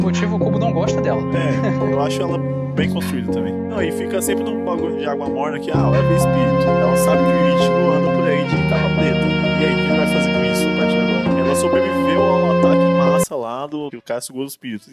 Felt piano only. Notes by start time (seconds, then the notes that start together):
Already playing: F2
0.40 C#3 C5
0.87 G#4 C5
1.33 C#3 C5
1.81 G#4 C5
2.28 C#3 C5
2.78 F#2
3.28 C#4 A#4
3.77 G#4 A#4
4.27 C#4 A#4
4.76 G#4 A#4
5.27 C#4 A#4
5.74 C#2
6.21 C4 F5
6.66 G#4 F5
7.13 C4 F5
7.60 G#4 F5
8.07 C4 F5
8.52 D#2
8.97 A#3 D#5
9.43 F#4 D#5
9.89 A#3 D#5
10.34 F#4 D#5
10.81 A#3 D#5
11.26 F2
11.72 C#4 C5
12.17 G#4 C5
12.62 C#4 C5
13.06 G#4 C5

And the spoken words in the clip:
motivo o Kubo não gosta dela. É, eu acho ela bem construída também. Não, e fica sempre num bagulho de água morna que, ah, leva espírito. Ela sabe que o Ichigo anda por aí de capa preta. E aí, o que ele vai fazer com isso a partir de agora? Ela sobreviveu ao ataque em massa lá do que o cara segurou os espíritos.